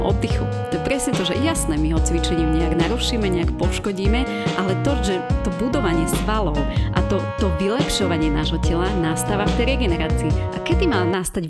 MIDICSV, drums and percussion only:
0, 0, Header, 1, 2, 480
1, 0, Start_track
1, 0, Key_signature, 5, "major"
1, 0, Tempo, 833333
1, 1133, Time_signature, 4, 2, 24, 8
1, 6414, End_track
2, 0, Start_track
2, 0, Title_t, "Drums"
2, 55, Note_on_c, 9, 42, 52
2, 56, Note_on_c, 9, 36, 105
2, 113, Note_off_c, 9, 42, 0
2, 114, Note_off_c, 9, 36, 0
2, 172, Note_on_c, 9, 42, 103
2, 173, Note_on_c, 9, 36, 107
2, 229, Note_off_c, 9, 42, 0
2, 231, Note_off_c, 9, 36, 0
2, 298, Note_on_c, 9, 42, 55
2, 356, Note_off_c, 9, 42, 0
2, 413, Note_on_c, 9, 42, 70
2, 471, Note_off_c, 9, 42, 0
2, 536, Note_on_c, 9, 42, 53
2, 594, Note_off_c, 9, 42, 0
2, 650, Note_on_c, 9, 38, 105
2, 653, Note_on_c, 9, 42, 94
2, 707, Note_off_c, 9, 38, 0
2, 710, Note_off_c, 9, 42, 0
2, 776, Note_on_c, 9, 42, 52
2, 833, Note_off_c, 9, 42, 0
2, 893, Note_on_c, 9, 42, 71
2, 951, Note_off_c, 9, 42, 0
2, 1017, Note_on_c, 9, 42, 57
2, 1075, Note_off_c, 9, 42, 0
2, 1133, Note_on_c, 9, 36, 118
2, 1135, Note_on_c, 9, 42, 99
2, 1191, Note_off_c, 9, 36, 0
2, 1193, Note_off_c, 9, 42, 0
2, 1253, Note_on_c, 9, 42, 59
2, 1311, Note_off_c, 9, 42, 0
2, 1496, Note_on_c, 9, 42, 60
2, 1554, Note_off_c, 9, 42, 0
2, 1610, Note_on_c, 9, 42, 100
2, 1612, Note_on_c, 9, 38, 118
2, 1667, Note_off_c, 9, 42, 0
2, 1670, Note_off_c, 9, 38, 0
2, 1732, Note_on_c, 9, 42, 59
2, 1790, Note_off_c, 9, 42, 0
2, 1851, Note_on_c, 9, 42, 77
2, 1909, Note_off_c, 9, 42, 0
2, 1976, Note_on_c, 9, 36, 107
2, 1978, Note_on_c, 9, 42, 48
2, 2034, Note_off_c, 9, 36, 0
2, 2036, Note_off_c, 9, 42, 0
2, 2087, Note_on_c, 9, 42, 106
2, 2093, Note_on_c, 9, 36, 112
2, 2145, Note_off_c, 9, 42, 0
2, 2151, Note_off_c, 9, 36, 0
2, 2216, Note_on_c, 9, 42, 59
2, 2273, Note_off_c, 9, 42, 0
2, 2332, Note_on_c, 9, 42, 74
2, 2333, Note_on_c, 9, 36, 105
2, 2389, Note_off_c, 9, 42, 0
2, 2391, Note_off_c, 9, 36, 0
2, 2454, Note_on_c, 9, 42, 57
2, 2512, Note_off_c, 9, 42, 0
2, 2569, Note_on_c, 9, 38, 110
2, 2570, Note_on_c, 9, 42, 101
2, 2626, Note_off_c, 9, 38, 0
2, 2627, Note_off_c, 9, 42, 0
2, 2695, Note_on_c, 9, 42, 54
2, 2752, Note_off_c, 9, 42, 0
2, 2811, Note_on_c, 9, 42, 69
2, 2869, Note_off_c, 9, 42, 0
2, 2936, Note_on_c, 9, 42, 58
2, 2993, Note_off_c, 9, 42, 0
2, 3049, Note_on_c, 9, 42, 85
2, 3053, Note_on_c, 9, 36, 117
2, 3107, Note_off_c, 9, 42, 0
2, 3111, Note_off_c, 9, 36, 0
2, 3176, Note_on_c, 9, 42, 54
2, 3234, Note_off_c, 9, 42, 0
2, 3417, Note_on_c, 9, 42, 51
2, 3475, Note_off_c, 9, 42, 0
2, 3531, Note_on_c, 9, 38, 113
2, 3531, Note_on_c, 9, 42, 88
2, 3588, Note_off_c, 9, 38, 0
2, 3589, Note_off_c, 9, 42, 0
2, 3654, Note_on_c, 9, 42, 58
2, 3711, Note_off_c, 9, 42, 0
2, 3770, Note_on_c, 9, 42, 78
2, 3827, Note_off_c, 9, 42, 0
2, 3894, Note_on_c, 9, 42, 56
2, 3896, Note_on_c, 9, 36, 106
2, 3951, Note_off_c, 9, 42, 0
2, 3954, Note_off_c, 9, 36, 0
2, 4011, Note_on_c, 9, 42, 94
2, 4013, Note_on_c, 9, 36, 117
2, 4068, Note_off_c, 9, 42, 0
2, 4070, Note_off_c, 9, 36, 0
2, 4139, Note_on_c, 9, 42, 52
2, 4197, Note_off_c, 9, 42, 0
2, 4252, Note_on_c, 9, 42, 74
2, 4309, Note_off_c, 9, 42, 0
2, 4375, Note_on_c, 9, 42, 50
2, 4433, Note_off_c, 9, 42, 0
2, 4489, Note_on_c, 9, 38, 116
2, 4493, Note_on_c, 9, 42, 97
2, 4546, Note_off_c, 9, 38, 0
2, 4550, Note_off_c, 9, 42, 0
2, 4615, Note_on_c, 9, 42, 47
2, 4672, Note_off_c, 9, 42, 0
2, 4733, Note_on_c, 9, 42, 70
2, 4791, Note_off_c, 9, 42, 0
2, 4855, Note_on_c, 9, 42, 59
2, 4913, Note_off_c, 9, 42, 0
2, 4972, Note_on_c, 9, 42, 88
2, 4974, Note_on_c, 9, 36, 120
2, 5029, Note_off_c, 9, 42, 0
2, 5031, Note_off_c, 9, 36, 0
2, 5096, Note_on_c, 9, 38, 38
2, 5096, Note_on_c, 9, 42, 52
2, 5153, Note_off_c, 9, 38, 0
2, 5154, Note_off_c, 9, 42, 0
2, 5332, Note_on_c, 9, 42, 51
2, 5390, Note_off_c, 9, 42, 0
2, 5450, Note_on_c, 9, 38, 107
2, 5452, Note_on_c, 9, 42, 92
2, 5508, Note_off_c, 9, 38, 0
2, 5510, Note_off_c, 9, 42, 0
2, 5573, Note_on_c, 9, 42, 53
2, 5630, Note_off_c, 9, 42, 0
2, 5694, Note_on_c, 9, 36, 62
2, 5697, Note_on_c, 9, 42, 65
2, 5751, Note_off_c, 9, 36, 0
2, 5755, Note_off_c, 9, 42, 0
2, 5816, Note_on_c, 9, 42, 53
2, 5817, Note_on_c, 9, 36, 108
2, 5873, Note_off_c, 9, 42, 0
2, 5874, Note_off_c, 9, 36, 0
2, 5934, Note_on_c, 9, 36, 112
2, 5934, Note_on_c, 9, 42, 100
2, 5991, Note_off_c, 9, 36, 0
2, 5992, Note_off_c, 9, 42, 0
2, 6060, Note_on_c, 9, 42, 56
2, 6117, Note_off_c, 9, 42, 0
2, 6173, Note_on_c, 9, 42, 68
2, 6174, Note_on_c, 9, 36, 107
2, 6231, Note_off_c, 9, 36, 0
2, 6231, Note_off_c, 9, 42, 0
2, 6294, Note_on_c, 9, 42, 52
2, 6352, Note_off_c, 9, 42, 0
2, 6414, End_track
0, 0, End_of_file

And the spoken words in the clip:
oddychu. To je presne to, že jasné, my ho cvičením nejak narušíme, nejak poškodíme, ale to, že to budovanie svalov a to, to vylepšovanie nášho tela nastáva v tej regenerácii. A kedy má nastať